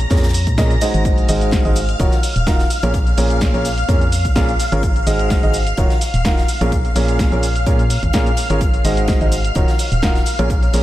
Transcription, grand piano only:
0.11 0.24 A#2 medium
0.11 0.24 C#4 medium
0.11 0.24 F4 medium
0.11 0.24 G#4 medium
0.11 0.24 A#4 medium
0.11 0.24 C#5 medium
0.58 0.71 A#2 medium
0.58 0.71 C#4 medium
0.58 0.71 F4 medium
0.58 0.71 G#4 medium
0.58 0.71 A#4 medium
0.58 0.71 D#5 loud
0.81 1.26 G#3 medium
0.81 1.26 D#4 medium
0.81 1.26 F#4 medium
0.81 1.26 G#4 medium
0.81 1.26 C5 medium
0.81 1.26 D#5 medium
1.29 1.62 G#3 medium
1.29 1.62 D#4 medium
1.29 1.62 F#4 medium
1.29 1.62 G#4 medium
1.29 1.62 C5 medium
1.29 1.62 D#5 loud
1.65 1.76 G#3 medium
1.65 1.76 D#4 medium
1.65 1.76 F#4 medium
1.65 1.76 G#4 medium
1.65 1.76 C5 medium
1.65 1.76 D#5 medium
2.00 2.13 D#3 medium
2.00 2.13 D#4 medium
2.00 2.13 F4 medium
2.00 2.13 F#4 medium
2.00 2.13 A#4 medium
2.00 2.13 C#5 loud
2.47 2.60 D#4 medium
2.47 2.60 F4 medium
2.47 2.60 F#4 medium
2.47 2.60 A#4 medium
2.47 2.60 F5 medium
2.83 2.95 A#2 medium
2.83 2.95 C#4 medium
2.83 2.95 F4 medium
2.83 2.95 G#4 medium
2.83 2.95 A#4 medium
2.83 2.95 C#5 loud
3.18 3.51 A#2 medium
3.18 3.51 C#4 medium
3.18 3.51 F4 medium
3.18 3.51 G#4 medium
3.18 3.51 A#4 medium
3.18 3.51 C#5 loud
3.54 3.65 A#2 medium
3.54 3.65 C#4 medium
3.54 3.65 F4 medium
3.54 3.65 G#4 medium
3.54 3.65 A#4 medium
3.54 3.65 C#5 medium
3.89 4.02 A#2 medium
3.89 4.02 C#4 medium
3.89 4.02 F4 medium
3.89 4.02 G#4 medium
3.89 4.02 A#4 medium
3.89 4.02 C#5 loud
4.36 4.49 A#2 medium
4.36 4.49 C#4 medium
4.36 4.49 F4 medium
4.36 4.49 G#4 medium
4.36 4.49 A#4 medium
4.36 4.49 F5 loud
4.72 4.82 C#4 medium
4.72 4.82 F4 medium
4.72 4.82 G#4 medium
4.72 4.82 A#4 medium
4.72 4.82 C#5 loud
5.07 5.40 G#3 medium
5.07 5.40 D#4 medium
5.07 5.40 F#4 medium
5.07 5.40 G#4 medium
5.07 5.40 C5 medium
5.07 5.40 D#5 loud
5.43 5.54 G#3 medium
5.43 5.54 D#4 medium
5.43 5.54 F#4 medium
5.43 5.54 G#4 medium
5.43 5.54 C5 medium
5.43 5.54 D#5 medium
5.78 5.91 D#3 medium
5.78 5.91 D#4 medium
5.78 5.91 F4 medium
5.78 5.91 F#4 medium
5.78 5.91 A#4 medium
5.78 5.91 C#5 loud
6.25 6.38 D#4 medium
6.25 6.38 F4 medium
6.25 6.38 F#4 medium
6.25 6.38 A#4 medium
6.25 6.38 F5 loud
6.61 6.73 A#2 medium
6.61 6.73 C#4 medium
6.61 6.73 F4 medium
6.61 6.73 G#4 medium
6.61 6.73 A#4 medium
6.61 6.73 C#5 loud
6.96 7.29 A#2 medium
6.96 7.29 C#4 medium
6.96 7.29 F4 medium
6.96 7.29 G#4 medium
6.96 7.29 A#4 medium
6.96 7.29 C#5 loud
7.32 7.43 A#2 medium
7.32 7.43 C#4 medium
7.32 7.43 F4 medium
7.32 7.43 G#4 medium
7.32 7.43 A#4 medium
7.32 7.43 C#5 medium
7.66 7.80 A#2 medium
7.66 7.80 C#4 medium
7.66 7.80 F4 medium
7.66 7.80 G#4 medium
7.66 7.80 A#4 medium
7.66 7.80 C#5 loud
8.14 8.27 A#2 medium
8.14 8.27 C#4 medium
8.14 8.27 F4 medium
8.14 8.27 G#4 medium
8.14 8.27 A#4 medium
8.14 8.27 F5 loud
8.50 8.60 C#4 medium
8.50 8.60 F4 medium
8.50 8.60 G#4 medium
8.50 8.60 A#4 medium
8.50 8.60 C#5 loud
8.85 9.18 G#3 medium
8.85 9.18 D#4 medium
8.85 9.18 F#4 medium
8.85 9.18 G#4 medium
8.85 9.18 C5 medium
8.85 9.18 D#5 loud
9.21 9.32 G#3 medium
9.21 9.32 D#4 medium
9.21 9.32 F#4 medium
9.21 9.32 G#4 medium
9.21 9.32 C5 medium
9.21 9.32 D#5 medium
9.55 9.69 D#3 medium
9.55 9.69 D#4 medium
9.55 9.69 F4 medium
9.55 9.69 F#4 medium
9.55 9.69 A#4 medium
9.55 9.69 C#5 loud
10.03 10.16 D#4 medium
10.03 10.16 F4 medium
10.03 10.16 F#4 medium
10.03 10.16 A#4 medium
10.03 10.16 F5 loud
10.39 10.50 A#2 medium
10.39 10.50 C#4 medium
10.39 10.50 F4 medium
10.39 10.50 G#4 medium
10.39 10.50 A#4 medium
10.39 10.50 C#5 loud
10.74 10.82 A#2 medium
10.74 10.82 C#4 medium
10.74 10.82 F4 medium
10.74 10.82 G#4 medium
10.74 10.82 A#4 medium
10.74 10.82 C#5 loud

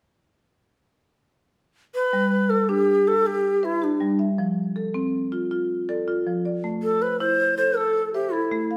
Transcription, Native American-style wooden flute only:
1.95 2.51 B4 loud
2.50 2.71 A4 medium
2.69 3.09 G4 medium
3.08 3.28 A4 medium
3.27 3.67 G4 medium
3.65 3.85 E4 medium
3.84 4.25 D4 medium
6.83 7.04 A4 medium
7.02 7.19 B4 medium
7.20 7.55 C5 medium
7.57 7.78 C5 medium
7.77 8.13 A4 medium
8.14 8.34 G4 medium
8.33 8.75 E4 medium

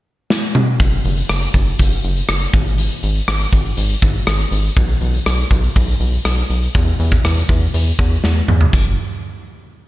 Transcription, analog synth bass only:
0.80 0.98 F#1 loud
1.05 1.23 F#1 medium
1.29 1.47 F#1 medium
1.54 1.72 F#1 medium
1.80 1.97 F#1 medium
2.04 2.22 F#1 loud
2.29 2.47 F#1 medium
2.54 2.89 G#1 medium
3.03 3.21 G#1 medium
3.28 3.46 G#1 loud
3.53 3.70 G#1 medium
3.77 3.95 G#1 loud
4.02 4.20 G#1 loud
4.27 4.45 G#1 medium
4.51 4.69 G#1 loud
4.76 4.94 B1 loud
5.01 5.19 B1 loud
5.26 5.44 B1 loud
5.51 5.69 B1 medium
5.76 5.94 B1 loud
6.00 6.18 B1 loud
6.25 6.43 B1 loud
6.50 6.68 B1 medium
6.75 6.93 E2 loud
6.99 7.17 E2 loud
7.24 7.42 E2 loud
7.49 7.67 E2 loud
7.74 7.92 E2 loud
7.99 8.17 E2 loud
8.24 8.42 E2 loud
8.48 8.66 E2 loud
8.73 8.96 F#1 loud

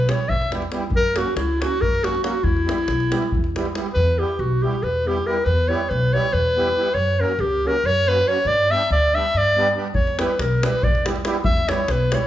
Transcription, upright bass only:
0.00 0.11 B1 medium
0.28 0.66 E2 medium
0.90 1.17 F#2 medium
1.36 1.63 C#2 medium
1.81 2.18 F#2 medium
2.44 2.70 E2 medium
2.88 3.15 B1 medium
3.34 3.71 E2 medium
3.96 4.22 E2 loud
4.39 4.66 B1 medium
4.83 5.20 E2 medium
5.46 5.72 E2 loud
5.91 6.17 B1 loud
6.33 6.70 E2 medium
6.95 7.21 F#2 medium
7.39 7.65 C#2 loud
7.84 8.21 F#2 medium
8.45 8.72 G2 medium
8.91 9.17 D2 loud
9.34 9.71 G2 medium
9.94 10.21 E2 medium
10.39 10.65 B1 medium
10.84 11.20 E2 medium
11.44 11.70 E2 loud
11.88 12.15 B1 loud

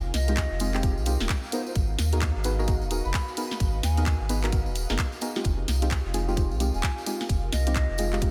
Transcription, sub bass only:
0.00 0.12 F1 loud
0.14 0.48 C2 medium
0.51 0.99 F1 medium
0.97 1.17 C2 medium
1.20 1.28 D#1 medium
1.75 1.96 G#1 loud
1.99 2.33 D#2 medium
2.36 2.84 G#1 medium
2.82 3.02 D#1 medium
3.05 3.13 F#1 medium
3.60 3.81 G#1 loud
3.83 4.18 D#2 medium
4.21 4.68 G#1 medium
4.67 4.86 D#1 medium
4.90 4.98 F#1 medium
5.45 5.66 F1 loud
5.68 6.02 C2 medium
6.05 6.53 F1 medium
6.51 6.71 C2 medium
6.75 6.82 D#1 medium
7.29 7.50 F1 loud
7.53 7.87 C2 medium
7.90 8.31 F1 medium

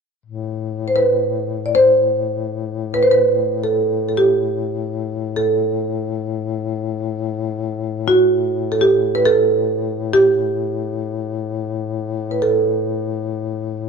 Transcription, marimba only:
0.88 0.97 C5 soft
0.96 1.68 B4 medium
1.66 1.75 D5 soft
1.75 2.97 C5 medium
2.94 3.03 B4 medium
3.03 3.11 C5 medium
3.11 3.65 B4 medium
3.64 4.07 A4 medium
4.09 4.16 A4 soft
4.17 5.40 G4 medium
5.36 7.30 A4 medium
8.08 8.76 F#4 medium
8.72 8.81 A4 medium
8.81 9.17 G4 medium
9.15 9.24 B4 medium
9.26 10.17 A4 medium
10.13 12.39 G4 medium
12.31 12.41 B4 soft
12.42 13.89 A4 medium

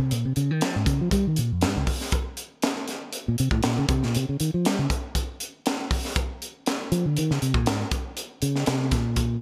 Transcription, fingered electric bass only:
0.00 0.11 C3 medium
0.12 0.24 A#2 medium
0.25 0.36 C3 medium
0.37 0.51 C#3 medium
0.51 0.63 D#3 medium
0.63 0.75 F3 medium
0.76 0.86 G#2 medium
0.86 0.99 C#3 medium
1.01 1.12 F3 medium
1.12 1.25 G3 medium
1.27 1.38 D#3 medium
1.38 1.50 A#2 medium
1.52 1.63 F2 medium
1.64 1.76 G2 medium
1.76 1.84 C#2 medium
3.28 3.39 A#2 medium
3.40 3.52 C3 medium
3.52 3.64 A2 medium
3.65 3.77 A#2 medium
3.78 3.89 C#3 loud
3.89 4.02 C3 medium
4.04 4.15 A#2 medium
4.16 4.28 C3 medium
4.29 4.40 C#3 medium
4.40 4.53 D#3 medium
4.54 4.67 F3 medium
4.67 4.78 G3 medium
4.79 4.86 C#3 medium
6.92 7.04 F3 loud
7.06 7.17 D3 medium
7.18 7.30 D#3 medium
7.31 7.42 C#3 medium
7.42 7.56 C3 medium
7.56 7.68 A#2 medium
7.68 7.83 G#2 medium
8.42 8.67 C#3 medium
8.68 8.91 C3 medium
8.92 9.42 A#2 medium

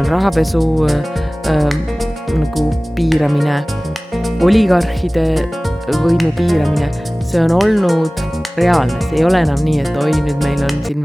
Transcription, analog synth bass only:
0.04 0.25 A#1 medium
0.32 0.97 A#1 medium
1.16 1.28 G#1 medium
1.44 1.56 A#1 medium
1.61 1.95 A#1 medium
2.00 2.12 F1 loud
2.28 2.50 A#1 loud
2.56 3.22 A#1 medium
3.68 3.80 G#1 loud
3.84 3.93 D#2 medium
4.13 4.48 A#1 medium
4.52 4.74 A#1 medium
4.80 5.46 A#1 medium
5.65 5.76 G#1 medium
5.92 6.04 A#1 medium
6.09 6.36 A#1 medium
6.37 6.72 F1 loud
6.77 6.99 A#1 loud
7.05 7.70 A#1 medium
8.17 8.29 G#1 loud
8.33 8.42 D#2 medium
8.61 8.96 A#1 medium
9.01 9.23 A#1 loud
9.29 9.94 A#1 medium
10.13 10.25 G#1 medium
10.41 10.53 A#1 medium
10.57 10.89 A#1 medium

